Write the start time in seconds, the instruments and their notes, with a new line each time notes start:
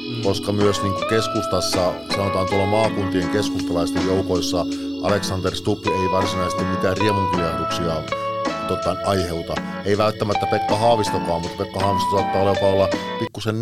Already playing: fm bass G#1, tonewheel organ B3 D4 E4 G#4
0.23 closed hi-hat
0.61 fm bass B1, clean electric guitar E3 B3 D4 G#4, kick, closed hi-hat
0.65 clean electric guitar C#5
0.98 closed hi-hat
1.02 clean electric guitar E5
1.35 closed hi-hat
1.72 fm bass D2, clean electric guitar B3 D4 G#4, snare, closed hi-hat
2.10 clean electric guitar E3 B3 D4 G#4 C#5, closed hi-hat
2.47 snare, closed hi-hat
2.52 clean electric guitar G#4
2.84 clean electric guitar F#2 E3 A3 C#4, fm bass F#2, tonewheel organ C#4 E4 F#4 A4, kick, closed hi-hat
2.89 clean electric guitar C#4
3.22 clean electric guitar E3 A3 C#4, closed hi-hat
3.59 kick, closed hi-hat
3.96 fm bass E2, clean electric guitar E3 A3 C#4, snare, closed hi-hat
4.35 closed hi-hat
4.72 closed hi-hat
5.08 clean electric guitar F#2 E3 A3 C#4, fm bass F#2, kick, closed hi-hat
5.47 closed hi-hat
5.84 clean electric guitar B4, closed hi-hat
6.20 fm bass G#2, clean electric guitar E3 A3 C#4, snare, closed hi-hat
6.25 clean electric guitar C#5
6.58 clean electric guitar F#2 E3 A3 C#4, closed hi-hat
6.96 closed hi-hat
7.00 clean electric guitar B4
7.33 clean electric guitar F#2 E3 A3 C#4, fm bass A2, tonewheel organ F#3 E4 A4 C#5, kick, closed hi-hat
7.38 clean electric guitar E5
7.70 clean electric guitar E3 A3 C#4, closed hi-hat
8.08 kick, closed hi-hat
8.12 clean electric guitar C#5
8.45 fm bass E2, clean electric guitar E3 A3 C#4, snare, closed hi-hat
8.50 clean electric guitar E5
8.82 closed hi-hat
9.19 closed hi-hat
9.56 clean electric guitar F#2 E3 A3 C#4, fm bass F#2, kick, closed hi-hat
9.94 closed hi-hat
10.31 clean electric guitar G5, closed hi-hat
10.68 fm bass C#2, clean electric guitar E3 A3 C#4 A5, snare, closed hi-hat
11.06 clean electric guitar F#2 E3 A3 C#4, closed hi-hat
11.43 snare, closed hi-hat
11.80 fm bass B1, clean electric guitar B2 F#3 A3 D#4 B5, tonewheel organ F#3 B3 D#4 A4, kick, closed hi-hat
12.17 clean electric guitar F#3 A3 D#4 G5, closed hi-hat
12.54 clean electric guitar D5, kick, closed hi-hat
12.92 fm bass A1, clean electric guitar F#3 A3 D#4 B4, snare, closed hi-hat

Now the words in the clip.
mm. koska myös niin kuin keskustassa, sanotaan tuolla maakuntien keskustalaisten joukoissa, Alexander Stubb ei varsinaisesti mitään riemunkiljahduksia äh, tota, aiheuta. Ei välttämättä Pekka Haavistokaan, mutta Pekka Haavisto saattaa jopa olla pikkusen